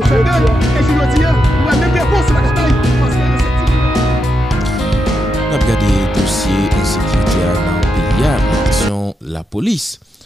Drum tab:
HH |x-x-x-x-x-x-x-x-|x-x-x-x-x-x-x-x-|x-x-x-x-x-x-x-x-|x-x-x-x---------|
SD |----o-------o---|----o-------o---|----o-------o---|-o--o--------o-o|
BD |o--o----o-o-----|o--o----o-o-----|o--o----o-o-----|o--o----ooooo-o-|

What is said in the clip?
Et je dire, nous avons même réponse sur la parce que c'est petit moun N ap gade dosye insekirite an nan piya reaksyon la polis.